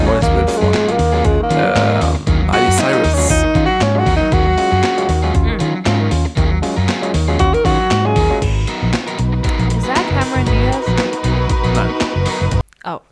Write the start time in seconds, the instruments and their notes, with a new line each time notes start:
Already playing: overdriven electric guitar F#3 C#4
0.06 tenor saxophone C#4
0.10 muted overdriven electric guitar stroke
0.21 fingered electric bass D#2, clav D#3, overdriven electric guitar F#3 C#4 F4 G#4, tenor saxophone A#3, kick, closed hi-hat
0.36 clav C#4 F4, muted overdriven electric guitar stroke
0.47 clav F#3 G#3 C#4 F4, muted overdriven electric guitar stroke, open hi-hat
0.57 tenor saxophone G#3
0.61 fingered electric bass F#2, overdriven electric guitar F#3 C#4 F4 G#4
0.72 overdriven electric guitar F#3 C#4 F4 G#4, snare, clap, closed hi-hat
0.87 clav F#3 G#3 C#4 F4, tenor saxophone A#3, closed hi-hat
0.98 fingered electric bass D#2, clav D#3, muted overdriven electric guitar stroke, open hi-hat
1.12 clav F#3 G#3 C#4 F4, overdriven electric guitar F#3 C#4 F4 G#4
1.24 fingered electric bass D#2, tenor saxophone G#3, clav C#4 F4, muted overdriven electric guitar stroke, kick, closed hi-hat
1.39 clav D#3, tenor saxophone A#3
1.50 fingered electric bass D#3, overdriven electric guitar F#3 C#4 F4 G#4, clav C#4 F4, closed hi-hat
1.63 muted overdriven electric guitar stroke
1.75 fingered electric bass G#2, overdriven electric guitar F#3 C#4 F4 A#4, clav C#4 F4, snare, clap, closed hi-hat
1.90 clav D#3
2.01 fingered electric bass D#2, clav C#4 F4, muted overdriven electric guitar stroke, open hi-hat
2.15 muted overdriven electric guitar stroke
2.27 fingered electric bass D#2, clav D#3, overdriven electric guitar F#3 C#4 F4 G#4, kick, closed hi-hat
2.42 clav C#4 F4, muted overdriven electric guitar stroke
2.52 clav F#3 G#3 C#4 F4, tenor saxophone F#4, muted overdriven electric guitar stroke, open hi-hat
2.66 fingered electric bass F#2, overdriven electric guitar F#3 C#4 F4 A#4
2.78 overdriven electric guitar F#3 C#4 F4 G#4, tenor saxophone D#4, snare, clap, closed hi-hat
2.92 clav F#3 G#3 C#4 F4, closed hi-hat
3.04 fingered electric bass D#2, clav D#3, muted overdriven electric guitar stroke, open hi-hat
3.14 tenor saxophone C#4, overdriven electric guitar G#4
3.18 clav F#3 G#3 C#4 F4, overdriven electric guitar F#3 C#4 F4
3.29 fingered electric bass D#2, clav C#4 F4, tenor saxophone D#4, muted overdriven electric guitar stroke, kick, closed hi-hat
3.44 clav D#3, muted overdriven electric guitar stroke
3.55 fingered electric bass D#3, overdriven electric guitar F#3 C#4 F4 G#4, clav C#4 F4, kick, closed hi-hat
3.66 tenor saxophone F#4, muted overdriven electric guitar stroke
3.81 fingered electric bass G#2, tenor saxophone C#4, snare, clap, closed hi-hat
3.95 clav F#3 G#3 C#4 F4, muted overdriven electric guitar stroke
3.99 tenor saxophone F#4
4.06 fingered electric bass D#2, overdriven electric guitar F#3 C#4 F4 A#4, kick, open hi-hat
4.16 tenor saxophone D#4, muted overdriven electric guitar stroke
4.21 clav D#3
4.31 fingered electric bass D#2, clav D#3, overdriven electric guitar F#3 C#4 F4 G#4, tenor saxophone F#4, kick, closed hi-hat
4.46 clav C#4 F4, muted overdriven electric guitar stroke
4.57 clav F#3 G#3 C#4 F4, muted overdriven electric guitar stroke, open hi-hat
4.71 fingered electric bass F#2, overdriven electric guitar F#3 C#4 F4 G#4
4.83 overdriven electric guitar F#3 C#4 F4 G#4, snare, clap, closed hi-hat
4.98 clav F#3 G#3 C#4 F4, closed hi-hat
5.09 fingered electric bass D#2, clav D#3, muted overdriven electric guitar stroke, open hi-hat
5.23 clav F#3 G#3 C#4 F4, overdriven electric guitar F#3 C#4 F4 G#4
5.34 fingered electric bass D#2, clav C#4 F4, muted overdriven electric guitar stroke, kick, closed hi-hat
5.49 clav D#3
5.59 fingered electric bass D#3, overdriven electric guitar F#3 C#4 F4 G#4, clav C#4 F4, closed hi-hat
5.73 muted overdriven electric guitar stroke
5.85 fingered electric bass G#2, overdriven electric guitar F#3 C#4 F4 A#4, clav C#4 F4, snare, clap, closed hi-hat
6.00 clav D#3
6.10 fingered electric bass D#2, clav C#4 F4, muted overdriven electric guitar stroke, open hi-hat
6.25 muted overdriven electric guitar stroke
6.36 fingered electric bass D#2, clav D#3, overdriven electric guitar F#3 C#4 F4 G#4, kick, closed hi-hat
6.51 clav C#4 F4, muted overdriven electric guitar stroke
6.62 clav F#3 G#3 C#4 F4, muted overdriven electric guitar stroke, open hi-hat
6.77 fingered electric bass F#2, overdriven electric guitar F#3 C#4 F4 A#4
6.88 overdriven electric guitar F#3 C#4 F4 G#4, snare, clap, closed hi-hat
7.02 clav F#3 G#3 C#4 F4, closed hi-hat
7.14 fingered electric bass D#2, clav D#3, muted overdriven electric guitar stroke, open hi-hat
7.28 clav F#3 G#3 C#4 F4, overdriven electric guitar F#3 C#4 F4 G#4
7.39 fingered electric bass D#2, clav C#4 F4, tenor saxophone F#4, muted overdriven electric guitar stroke, kick, closed hi-hat
7.53 clav D#3, tenor saxophone A#4, muted overdriven electric guitar stroke, closed hi-hat
7.65 fingered electric bass D#3, overdriven electric guitar F#3 C#4 F4 G#4, clav C#4 F4, tenor saxophone F#4, kick, open hi-hat
7.79 muted overdriven electric guitar stroke
7.91 fingered electric bass G#2, snare, clap, closed hi-hat
8.05 clav F#3 G#3 C#4 F4, tenor saxophone G#4, muted overdriven electric guitar stroke
8.16 fingered electric bass D#2, clav D#3, overdriven electric guitar F#3 C#4 F4 A#4, kick, open hi-hat
8.30 clav F#3 G#3 C#4 F4, muted overdriven electric guitar stroke
8.42 fingered electric bass G#1, string section D#4 F#4 A#4 B4, kick, closed hi-hat, crash
8.67 overdriven electric guitar F#3 B3 D#4 A#4, closed hi-hat
8.83 fingered electric bass A#1
8.93 muted overdriven electric guitar stroke, snare, clap, closed hi-hat
9.07 overdriven electric guitar F#3 B3 D#4 A#4, closed hi-hat
9.18 fingered electric bass B1, muted overdriven electric guitar stroke, closed hi-hat
9.33 muted overdriven electric guitar stroke
9.44 overdriven electric guitar F#3 B3 D#4 A#4, kick, closed hi-hat
9.59 fingered electric bass A#1, closed hi-hat
9.70 muted overdriven electric guitar stroke, closed hi-hat
9.84 overdriven electric guitar F#3 B3 D#4 B4
9.95 overdriven electric guitar F#3 B3 D#4 A#4, muted fingered electric bass stroke, snare, clap, closed hi-hat
10.11 fingered electric bass F#1
10.20 muted overdriven electric guitar stroke, open hi-hat
10.35 fingered electric bass F#1, muted overdriven electric guitar stroke
10.46 fingered electric bass G#1, overdriven electric guitar F#3 B3 D#4 B4, kick, closed hi-hat
10.72 muted overdriven electric guitar stroke, closed hi-hat
10.87 fingered electric bass A#1, overdriven electric guitar F#3 B3 D#4 B4
10.98 snare, clap, closed hi-hat
11.12 muted overdriven electric guitar stroke, closed hi-hat
11.24 fingered electric bass B1, overdriven electric guitar F#3 B3 D#4 B4, closed hi-hat
11.38 muted overdriven electric guitar stroke
11.49 muted overdriven electric guitar stroke, kick, closed hi-hat
11.64 fingered electric bass A#1, overdriven electric guitar F#3 B3 D#4 B4, closed hi-hat
11.75 muted overdriven electric guitar stroke, closed hi-hat
11.90 muted overdriven electric guitar stroke
12.01 muted overdriven electric guitar stroke, muted fingered electric bass stroke, snare, clap, closed hi-hat
12.16 fingered electric bass F#1
12.26 overdriven electric guitar F#3 B3 D#4 A#4, open hi-hat
12.41 fingered electric bass F#1, muted overdriven electric guitar stroke
12.51 fingered electric bass G#1, kick, closed hi-hat